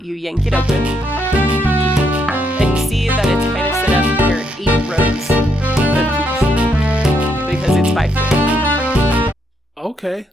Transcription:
0.37 G1, high conga, long guiro
0.52 C4
0.68 A#3 D4 G4, high conga, short guiro
0.85 short guiro
1.01 A#1 D4, high conga, long guiro
1.17 F#4
1.32 D2 A#3 D4 G4, high conga, short guiro
1.49 short guiro
1.64 D2 F#4, high conga, long guiro
1.96 A3 D4 F#4, high conga, short guiro
2.13 short guiro
2.28 F#2 C4, high conga, long guiro
2.60 A1 A3 D4 F#4, high conga, short guiro
2.75 short guiro
2.91 G1, high conga, long guiro
3.08 C4
3.23 A#3 D4 G4, high conga, short guiro
3.40 short guiro
3.55 A#1 D4, high conga, long guiro
3.71 F#4
3.87 D2 A#3 D4 G4, high conga, short guiro
4.03 short guiro
4.19 G1 A#3 D4 G4 A#4, high conga, long guiro
4.66 G1 A#3 D4 G4 A#4, high conga, long guiro
4.98 G1 A#3 D4 G4 A#4, high conga, long guiro
5.30 G1 A#3 D4 G4 A#4, high conga
5.45 G1, high conga, long guiro
5.61 C4
5.77 A#3 D4 G4, high conga, short guiro
5.93 D#4, high conga, short guiro
6.08 D2 D4, high conga, long guiro
6.25 C4
6.41 A#1 A#3 D4 G4, high conga, short guiro
6.56 A#3, short guiro
6.72 D2 A3, high conga, long guiro
7.04 A3 C4 D4 F#4, high conga, short guiro
7.20 short guiro
7.36 A1, high conga, long guiro
7.52 high conga
7.67 F#2 A3 D4 F#4, high conga, short guiro
7.84 short guiro
7.99 G1, high conga, long guiro
8.16 C4
8.31 A#3 D4 G4, high conga, short guiro
8.47 D#4, short guiro
8.63 D2 D4, high conga, long guiro
8.78 C4
8.95 A#1 A#3 D4 G4, high conga, short guiro
9.11 A#3, short guiro
9.26 G1 G3, high conga, long guiro

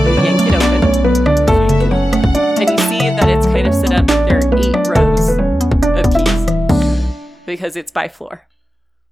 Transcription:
Already playing: B1 B2 D3 B3 A4 B4 D5
0.06 B3 B4
0.17 F#3 C#4 C#5
0.39 A3, closed hi-hat
0.50 B1, kick
0.61 B3 D4 D5, snare, clap, closed hi-hat
0.82 B1 A3 C#4 C#5, kick
0.94 closed hi-hat
1.04 F#3 B3 B4
1.15 closed hi-hat
1.26 C#2 D3 D4 D5, cross-stick
1.37 closed hi-hat
1.47 F#1 F#2 F#3 A3 A4, kick, closed hi-hat
1.69 C#3 E5, closed hi-hat
1.80 B3 B4
1.91 F#3 C#4 C#5 F#5
2.12 A3, cross-stick, closed hi-hat
2.24 F#1, kick
2.35 D4 D5, closed hi-hat
2.56 A3, closed hi-hat
2.67 E4 E5, closed hi-hat
2.78 F#3 A5, snare, clap
3.00 C#3 F#5, cross-stick, closed hi-hat
3.21 B1 D3 A3 A4, kick, closed hi-hat
3.43 F#3, closed hi-hat
3.54 B3 B4
3.65 F#2 A3 C#4 C#5
3.81 B1
3.86 B3, closed hi-hat
3.98 A1, kick
4.08 D4 D5, snare, clap, closed hi-hat
4.30 B1 B3 C#4 C#5, kick
4.42 closed hi-hat
4.52 A3 B3 B4
4.63 closed hi-hat
4.73 F#3 D4 D5, cross-stick
4.85 closed hi-hat
4.95 E1 D3 A3 A4, kick, closed hi-hat
5.17 E3, closed hi-hat
5.28 B3 B4
5.39 G3 C#4 C#5
5.50 E2
5.60 B3, closed hi-hat
5.72 E1, kick
5.82 D4 D5, closed hi-hat
6.04 E1 B3, kick, closed hi-hat
6.11 E5, closed hi-hat
6.16 E4, closed hi-hat
6.26 G3, snare, clap
6.47 D1 E3, cross-stick, closed hi-hat
6.58 E1
6.69 B1 D3 F#3 A3 B3 D4, kick, crash

